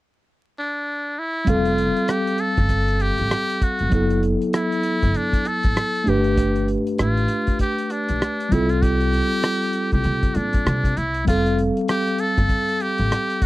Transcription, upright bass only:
1.48 F1
2.58 G1
3.20 A1
3.81 F1
3.92 F#1
5.03 G1
5.65 A1
6.07 G1
6.99 A1
8.10 B1
8.52 C2
9.93 C2
10.05 C3
10.36 A#2
10.66 C3
10.97 C2
11.28 F1
12.38 G1
12.99 A1

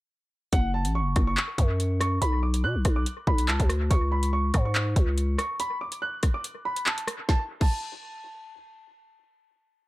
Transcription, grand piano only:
0.53 F#5
0.74 A5
0.95 C#6
1.27 C#6
2.01 C#6
2.22 B5
2.43 D6
2.64 F#6
2.96 D6
3.27 B5
3.48 A5
3.90 C#6
4.12 B5
4.33 C#6
4.65 C#6
5.39 C#6
5.60 B5
5.81 D6
6.02 F#6
6.34 D6
6.65 B5
6.86 A5
7.29 A5
7.61 A5

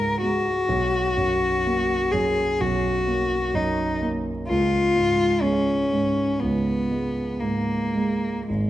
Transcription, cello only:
Already playing: A#4
0.22 F#4
2.12 G#4
2.61 F#4
3.55 D#4
4.48 F4
5.42 C#4
6.39 B3
7.40 A#3
8.48 G#3

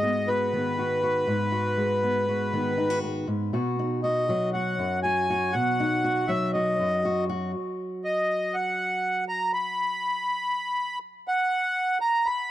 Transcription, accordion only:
Already playing: D#5
0.28 B4
4.03 D#5
4.53 F#5
5.03 G#5
5.52 F#5
6.28 E5
6.53 D#5
8.04 D#5
8.54 F#5
9.29 A#5
9.53 B5
11.28 F#5
12.01 A#5
12.26 B5

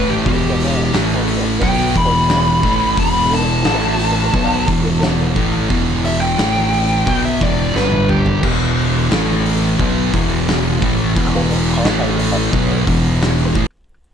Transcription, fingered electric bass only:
Already playing: A1
0.26 E1
0.94 A1
1.62 B1
1.96 E1
2.63 A1
2.98 E1
3.66 A1
4.34 B1
4.69 E1
5.36 A1
5.71 E1
6.39 A1
7.07 B1
7.42 E1
7.75 G1
8.43 E1
9.11 A1
9.80 B1
10.14 E1
10.83 A1
11.17 E1
11.85 A1
12.53 B1
12.88 E1
13.56 A1

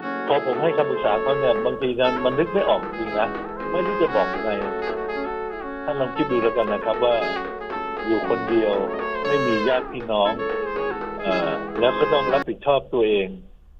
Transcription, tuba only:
0.00 F#1
0.52 C#2
1.03 F#1
1.55 C2
2.06 C#2
2.58 G#1
3.10 C#2
3.60 G#1
4.11 F#2
4.62 C#2
6.16 F#2
6.67 C#2
7.19 F#2
7.70 C#2
8.21 F#2
8.71 C#2
9.22 F#2
9.73 C#2
10.23 C#2
10.74 G#1
11.25 C#2
11.76 G#1
12.25 F#2

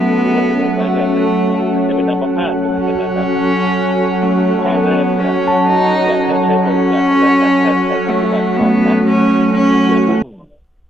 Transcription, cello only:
Already playing: B3
0.79 A3
2.78 C#4
4.22 A3
4.71 B3
5.19 C#4
5.66 D#4
6.63 C#4
8.08 A3
8.57 B3
9.06 C#4
9.53 C#4

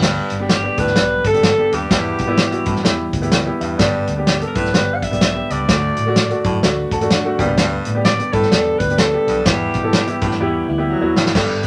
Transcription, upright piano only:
Already playing: B3 D4 G4
0.40 B3 D4 G4
0.63 B3 D4 G4
0.96 B3 D4 G4
1.33 B3 D4 G4
1.58 B3 D4 G4
1.90 B3 E4 G4
2.27 B3 E4 G4
2.51 B3 E4 F#4
2.84 B3 E4 G4
3.22 B3 E4 G4
3.32 G5
3.45 B3 E4 G4
3.61 E5
3.78 B3 D4 G4
4.17 B3 D4 G4
4.40 B3 D4 A4
4.73 B3 D4 G4
5.11 B3 D4 G4
5.34 B3 D4 G4
5.68 A3 D4 F#4
6.06 A3 D4 F#4
6.30 A3 D4 F#4
6.63 A3 D4 F#4
6.92 A5
7.01 A3 D4 F#4
7.11 F#5
7.25 A3 D4 F#4
7.38 A#3 D4 G4 G5
7.44 B3
7.95 B3 D4 G4
8.19 B3 D4 G4
8.51 B3 D4 G4
8.89 B3 D4 G4
9.13 B3 D4 G4
9.45 B3 E4 G4
9.83 B3 E4 A4
10.07 B3 E4 G4
10.40 B3 E4 G4
10.78 B3 E4 G4
11.01 B3 E4 F#4
11.34 D3 G3 B3 G4

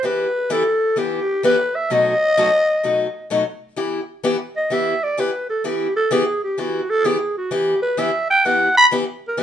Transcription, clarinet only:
0.05 B4
0.52 A4
0.98 G4
1.45 B4
1.75 E5
1.92 D#5
4.57 D#5
4.73 E5
5.04 D5
5.20 B4
5.50 A4
5.65 G4
5.96 A4
6.13 G#4
6.44 G4
6.60 F#4
6.90 A4
7.06 G#4
7.37 F#4
7.53 G4
7.82 B4
7.99 E5
8.30 G5
8.46 F#5
8.78 B5
9.28 A#4
9.39 B4

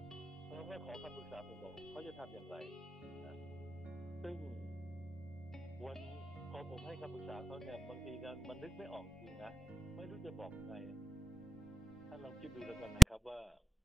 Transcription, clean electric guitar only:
Already playing: F4
0.11 F#4
0.94 G#4
1.78 F#4
2.61 G#4
4.18 F#4
5.54 C#4
5.96 F4
6.78 F#4
7.61 D#4
8.45 C#4
9.27 C4
12.62 D#4

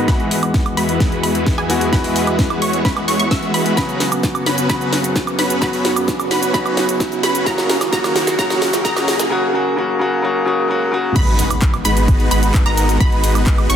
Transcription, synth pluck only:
0.08 B5
0.77 B5
1.23 B5
1.58 G#5
1.93 B5
2.62 C#6
2.85 B5
3.08 C#6
3.19 C#6
3.31 E6
3.54 B5
3.77 B5
4.46 B5
4.70 B5
5.39 B5
5.62 B5
6.31 B5
6.54 B5
7.23 B5
7.46 A#5
7.93 A#5
8.39 A#5
8.85 A#5
11.16 B5
11.85 B5
12.31 B5
12.66 A#5
13.00 B5
13.70 C#6

